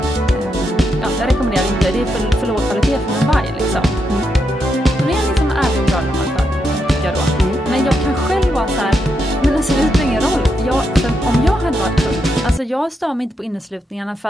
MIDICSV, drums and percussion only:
0, 0, Header, 1, 2, 480
1, 0, Start_track
1, 0, Key_signature, 3, "major"
1, 0, Tempo, 508475
1, 270, Time_signature, 4, 2, 24, 8
1, 11871, End_track
2, 0, Start_track
2, 0, Title_t, "Drums"
2, 24, Note_on_c, 9, 46, 102
2, 118, Note_off_c, 9, 46, 0
2, 146, Note_on_c, 9, 42, 73
2, 241, Note_off_c, 9, 42, 0
2, 267, Note_on_c, 9, 42, 64
2, 272, Note_on_c, 9, 36, 123
2, 362, Note_off_c, 9, 42, 0
2, 366, Note_off_c, 9, 36, 0
2, 390, Note_on_c, 9, 42, 43
2, 484, Note_off_c, 9, 42, 0
2, 502, Note_on_c, 9, 46, 104
2, 597, Note_off_c, 9, 46, 0
2, 639, Note_on_c, 9, 42, 69
2, 733, Note_off_c, 9, 42, 0
2, 746, Note_on_c, 9, 36, 127
2, 750, Note_on_c, 9, 38, 127
2, 750, Note_on_c, 9, 42, 61
2, 840, Note_off_c, 9, 36, 0
2, 844, Note_off_c, 9, 42, 0
2, 845, Note_off_c, 9, 38, 0
2, 865, Note_on_c, 9, 42, 47
2, 877, Note_on_c, 9, 48, 55
2, 960, Note_off_c, 9, 42, 0
2, 971, Note_off_c, 9, 48, 0
2, 988, Note_on_c, 9, 46, 110
2, 1082, Note_off_c, 9, 46, 0
2, 1109, Note_on_c, 9, 42, 67
2, 1203, Note_off_c, 9, 42, 0
2, 1229, Note_on_c, 9, 36, 127
2, 1229, Note_on_c, 9, 42, 74
2, 1324, Note_off_c, 9, 36, 0
2, 1324, Note_off_c, 9, 42, 0
2, 1345, Note_on_c, 9, 42, 45
2, 1439, Note_off_c, 9, 42, 0
2, 1469, Note_on_c, 9, 46, 113
2, 1473, Note_on_c, 9, 38, 68
2, 1563, Note_off_c, 9, 46, 0
2, 1567, Note_off_c, 9, 38, 0
2, 1583, Note_on_c, 9, 42, 67
2, 1677, Note_off_c, 9, 42, 0
2, 1711, Note_on_c, 9, 42, 73
2, 1713, Note_on_c, 9, 36, 123
2, 1713, Note_on_c, 9, 38, 122
2, 1806, Note_off_c, 9, 42, 0
2, 1807, Note_off_c, 9, 36, 0
2, 1807, Note_off_c, 9, 38, 0
2, 1828, Note_on_c, 9, 42, 50
2, 1922, Note_off_c, 9, 42, 0
2, 1955, Note_on_c, 9, 46, 112
2, 2049, Note_off_c, 9, 46, 0
2, 2074, Note_on_c, 9, 42, 68
2, 2168, Note_off_c, 9, 42, 0
2, 2191, Note_on_c, 9, 36, 127
2, 2192, Note_on_c, 9, 42, 66
2, 2285, Note_off_c, 9, 36, 0
2, 2287, Note_off_c, 9, 42, 0
2, 2313, Note_on_c, 9, 42, 42
2, 2407, Note_off_c, 9, 42, 0
2, 2429, Note_on_c, 9, 46, 97
2, 2523, Note_off_c, 9, 46, 0
2, 2551, Note_on_c, 9, 42, 68
2, 2646, Note_off_c, 9, 42, 0
2, 2668, Note_on_c, 9, 42, 67
2, 2672, Note_on_c, 9, 36, 127
2, 2673, Note_on_c, 9, 38, 127
2, 2763, Note_off_c, 9, 42, 0
2, 2766, Note_off_c, 9, 36, 0
2, 2767, Note_off_c, 9, 38, 0
2, 2785, Note_on_c, 9, 42, 50
2, 2879, Note_off_c, 9, 42, 0
2, 2908, Note_on_c, 9, 46, 104
2, 3003, Note_off_c, 9, 46, 0
2, 3028, Note_on_c, 9, 42, 71
2, 3037, Note_on_c, 9, 48, 65
2, 3122, Note_off_c, 9, 42, 0
2, 3131, Note_off_c, 9, 48, 0
2, 3144, Note_on_c, 9, 36, 122
2, 3147, Note_on_c, 9, 42, 73
2, 3238, Note_off_c, 9, 36, 0
2, 3241, Note_off_c, 9, 42, 0
2, 3269, Note_on_c, 9, 42, 47
2, 3363, Note_off_c, 9, 42, 0
2, 3393, Note_on_c, 9, 46, 103
2, 3487, Note_off_c, 9, 46, 0
2, 3508, Note_on_c, 9, 42, 65
2, 3602, Note_off_c, 9, 42, 0
2, 3625, Note_on_c, 9, 48, 62
2, 3629, Note_on_c, 9, 38, 121
2, 3630, Note_on_c, 9, 36, 124
2, 3630, Note_on_c, 9, 42, 66
2, 3720, Note_off_c, 9, 48, 0
2, 3723, Note_off_c, 9, 38, 0
2, 3724, Note_off_c, 9, 36, 0
2, 3724, Note_off_c, 9, 42, 0
2, 3749, Note_on_c, 9, 36, 69
2, 3750, Note_on_c, 9, 42, 47
2, 3843, Note_off_c, 9, 36, 0
2, 3844, Note_off_c, 9, 42, 0
2, 3870, Note_on_c, 9, 46, 98
2, 3964, Note_off_c, 9, 46, 0
2, 3996, Note_on_c, 9, 42, 63
2, 4090, Note_off_c, 9, 42, 0
2, 4106, Note_on_c, 9, 42, 62
2, 4109, Note_on_c, 9, 36, 121
2, 4201, Note_off_c, 9, 42, 0
2, 4203, Note_off_c, 9, 36, 0
2, 4233, Note_on_c, 9, 42, 45
2, 4327, Note_off_c, 9, 42, 0
2, 4346, Note_on_c, 9, 46, 94
2, 4441, Note_off_c, 9, 46, 0
2, 4473, Note_on_c, 9, 42, 59
2, 4567, Note_off_c, 9, 42, 0
2, 4583, Note_on_c, 9, 38, 114
2, 4589, Note_on_c, 9, 42, 63
2, 4592, Note_on_c, 9, 36, 118
2, 4677, Note_off_c, 9, 38, 0
2, 4684, Note_off_c, 9, 42, 0
2, 4686, Note_off_c, 9, 36, 0
2, 4713, Note_on_c, 9, 48, 67
2, 4715, Note_on_c, 9, 42, 49
2, 4808, Note_off_c, 9, 48, 0
2, 4809, Note_off_c, 9, 42, 0
2, 4837, Note_on_c, 9, 46, 108
2, 4932, Note_off_c, 9, 46, 0
2, 4955, Note_on_c, 9, 42, 66
2, 5049, Note_off_c, 9, 42, 0
2, 5068, Note_on_c, 9, 36, 116
2, 5070, Note_on_c, 9, 42, 62
2, 5163, Note_off_c, 9, 36, 0
2, 5164, Note_off_c, 9, 42, 0
2, 5190, Note_on_c, 9, 42, 45
2, 5284, Note_off_c, 9, 42, 0
2, 5306, Note_on_c, 9, 46, 99
2, 5312, Note_on_c, 9, 38, 57
2, 5401, Note_off_c, 9, 46, 0
2, 5406, Note_off_c, 9, 38, 0
2, 5432, Note_on_c, 9, 42, 68
2, 5527, Note_off_c, 9, 42, 0
2, 5545, Note_on_c, 9, 42, 68
2, 5552, Note_on_c, 9, 38, 114
2, 5553, Note_on_c, 9, 36, 121
2, 5639, Note_off_c, 9, 42, 0
2, 5646, Note_off_c, 9, 38, 0
2, 5647, Note_off_c, 9, 36, 0
2, 5673, Note_on_c, 9, 42, 44
2, 5768, Note_off_c, 9, 42, 0
2, 5795, Note_on_c, 9, 46, 109
2, 5890, Note_off_c, 9, 46, 0
2, 5913, Note_on_c, 9, 42, 61
2, 6008, Note_off_c, 9, 42, 0
2, 6028, Note_on_c, 9, 36, 114
2, 6032, Note_on_c, 9, 42, 63
2, 6122, Note_off_c, 9, 36, 0
2, 6126, Note_off_c, 9, 42, 0
2, 6157, Note_on_c, 9, 42, 45
2, 6252, Note_off_c, 9, 42, 0
2, 6275, Note_on_c, 9, 46, 102
2, 6369, Note_off_c, 9, 46, 0
2, 6387, Note_on_c, 9, 42, 62
2, 6481, Note_off_c, 9, 42, 0
2, 6509, Note_on_c, 9, 36, 113
2, 6511, Note_on_c, 9, 38, 117
2, 6512, Note_on_c, 9, 42, 69
2, 6603, Note_off_c, 9, 36, 0
2, 6605, Note_off_c, 9, 38, 0
2, 6606, Note_off_c, 9, 42, 0
2, 6627, Note_on_c, 9, 42, 43
2, 6722, Note_off_c, 9, 42, 0
2, 6750, Note_on_c, 9, 46, 116
2, 6845, Note_off_c, 9, 46, 0
2, 6867, Note_on_c, 9, 48, 67
2, 6874, Note_on_c, 9, 42, 70
2, 6961, Note_off_c, 9, 48, 0
2, 6968, Note_off_c, 9, 42, 0
2, 6985, Note_on_c, 9, 36, 117
2, 6997, Note_on_c, 9, 42, 67
2, 7079, Note_off_c, 9, 36, 0
2, 7091, Note_off_c, 9, 42, 0
2, 7110, Note_on_c, 9, 42, 42
2, 7204, Note_off_c, 9, 42, 0
2, 7229, Note_on_c, 9, 46, 104
2, 7324, Note_off_c, 9, 46, 0
2, 7352, Note_on_c, 9, 42, 68
2, 7447, Note_off_c, 9, 42, 0
2, 7469, Note_on_c, 9, 38, 121
2, 7470, Note_on_c, 9, 48, 67
2, 7472, Note_on_c, 9, 36, 121
2, 7472, Note_on_c, 9, 42, 61
2, 7564, Note_off_c, 9, 38, 0
2, 7565, Note_off_c, 9, 48, 0
2, 7566, Note_off_c, 9, 42, 0
2, 7567, Note_off_c, 9, 36, 0
2, 7584, Note_on_c, 9, 36, 63
2, 7595, Note_on_c, 9, 42, 48
2, 7679, Note_off_c, 9, 36, 0
2, 7690, Note_off_c, 9, 42, 0
2, 7710, Note_on_c, 9, 46, 98
2, 7805, Note_off_c, 9, 46, 0
2, 7834, Note_on_c, 9, 42, 62
2, 7928, Note_off_c, 9, 42, 0
2, 7949, Note_on_c, 9, 42, 62
2, 7958, Note_on_c, 9, 36, 107
2, 8043, Note_off_c, 9, 42, 0
2, 8052, Note_off_c, 9, 36, 0
2, 8074, Note_on_c, 9, 42, 48
2, 8169, Note_off_c, 9, 42, 0
2, 8192, Note_on_c, 9, 46, 102
2, 8286, Note_off_c, 9, 46, 0
2, 8305, Note_on_c, 9, 42, 65
2, 8399, Note_off_c, 9, 42, 0
2, 8423, Note_on_c, 9, 42, 62
2, 8427, Note_on_c, 9, 36, 113
2, 8428, Note_on_c, 9, 38, 105
2, 8518, Note_off_c, 9, 42, 0
2, 8521, Note_off_c, 9, 36, 0
2, 8522, Note_off_c, 9, 38, 0
2, 8548, Note_on_c, 9, 42, 44
2, 8551, Note_on_c, 9, 48, 62
2, 8643, Note_off_c, 9, 42, 0
2, 8646, Note_off_c, 9, 48, 0
2, 8679, Note_on_c, 9, 46, 119
2, 8774, Note_off_c, 9, 46, 0
2, 8783, Note_on_c, 9, 42, 70
2, 8878, Note_off_c, 9, 42, 0
2, 8911, Note_on_c, 9, 42, 72
2, 8914, Note_on_c, 9, 36, 110
2, 9005, Note_off_c, 9, 42, 0
2, 9008, Note_off_c, 9, 36, 0
2, 9036, Note_on_c, 9, 42, 43
2, 9130, Note_off_c, 9, 42, 0
2, 9146, Note_on_c, 9, 38, 60
2, 9151, Note_on_c, 9, 46, 107
2, 9240, Note_off_c, 9, 38, 0
2, 9246, Note_off_c, 9, 46, 0
2, 9272, Note_on_c, 9, 42, 66
2, 9366, Note_off_c, 9, 42, 0
2, 9387, Note_on_c, 9, 36, 117
2, 9390, Note_on_c, 9, 42, 63
2, 9391, Note_on_c, 9, 38, 121
2, 9482, Note_off_c, 9, 36, 0
2, 9485, Note_off_c, 9, 42, 0
2, 9486, Note_off_c, 9, 38, 0
2, 9509, Note_on_c, 9, 42, 44
2, 9603, Note_off_c, 9, 42, 0
2, 9632, Note_on_c, 9, 46, 119
2, 9726, Note_off_c, 9, 46, 0
2, 9752, Note_on_c, 9, 42, 70
2, 9846, Note_off_c, 9, 42, 0
2, 9868, Note_on_c, 9, 36, 127
2, 9880, Note_on_c, 9, 42, 65
2, 9962, Note_off_c, 9, 36, 0
2, 9974, Note_off_c, 9, 42, 0
2, 9989, Note_on_c, 9, 42, 46
2, 10083, Note_off_c, 9, 42, 0
2, 10114, Note_on_c, 9, 46, 107
2, 10209, Note_off_c, 9, 46, 0
2, 10226, Note_on_c, 9, 42, 69
2, 10321, Note_off_c, 9, 42, 0
2, 10342, Note_on_c, 9, 42, 67
2, 10344, Note_on_c, 9, 36, 114
2, 10352, Note_on_c, 9, 38, 121
2, 10436, Note_off_c, 9, 42, 0
2, 10438, Note_off_c, 9, 36, 0
2, 10446, Note_off_c, 9, 38, 0
2, 10469, Note_on_c, 9, 48, 68
2, 10478, Note_on_c, 9, 42, 48
2, 10563, Note_off_c, 9, 48, 0
2, 10572, Note_off_c, 9, 42, 0
2, 10590, Note_on_c, 9, 46, 110
2, 10684, Note_off_c, 9, 46, 0
2, 10708, Note_on_c, 9, 48, 65
2, 10712, Note_on_c, 9, 42, 74
2, 10803, Note_off_c, 9, 48, 0
2, 10806, Note_off_c, 9, 42, 0
2, 10828, Note_on_c, 9, 42, 68
2, 10830, Note_on_c, 9, 36, 114
2, 10923, Note_off_c, 9, 42, 0
2, 10924, Note_off_c, 9, 36, 0
2, 10950, Note_on_c, 9, 42, 46
2, 11045, Note_off_c, 9, 42, 0
2, 11073, Note_on_c, 9, 46, 109
2, 11167, Note_off_c, 9, 46, 0
2, 11189, Note_on_c, 9, 42, 73
2, 11283, Note_off_c, 9, 42, 0
2, 11306, Note_on_c, 9, 36, 114
2, 11308, Note_on_c, 9, 48, 62
2, 11312, Note_on_c, 9, 38, 111
2, 11317, Note_on_c, 9, 42, 72
2, 11400, Note_off_c, 9, 36, 0
2, 11403, Note_off_c, 9, 48, 0
2, 11406, Note_off_c, 9, 38, 0
2, 11411, Note_off_c, 9, 42, 0
2, 11426, Note_on_c, 9, 36, 66
2, 11431, Note_on_c, 9, 42, 46
2, 11436, Note_on_c, 9, 38, 57
2, 11520, Note_off_c, 9, 36, 0
2, 11525, Note_off_c, 9, 42, 0
2, 11530, Note_off_c, 9, 38, 0
2, 11554, Note_on_c, 9, 38, 78
2, 11556, Note_on_c, 9, 46, 108
2, 11649, Note_off_c, 9, 38, 0
2, 11651, Note_off_c, 9, 46, 0
2, 11667, Note_on_c, 9, 42, 64
2, 11674, Note_on_c, 9, 38, 83
2, 11761, Note_off_c, 9, 42, 0
2, 11769, Note_off_c, 9, 38, 0
2, 11791, Note_on_c, 9, 36, 115
2, 11798, Note_on_c, 9, 42, 64
2, 11871, Note_off_c, 9, 36, 0
2, 11871, Note_off_c, 9, 42, 0
2, 11871, End_track
0, 0, End_of_file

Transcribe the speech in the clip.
Um, ja, jag rekommenderar inte, det är för, för låg kvalitet för Mumbai. Liksom. Mm. Så det är en liksom ärlig och bra leverantör eh, tycker jag då. Mm. Men jag kan själv vara så här, men alltså det spelar ingen roll. Jag, för om jag hade varit kund, alltså jag stör mig inte på inneslutningarna för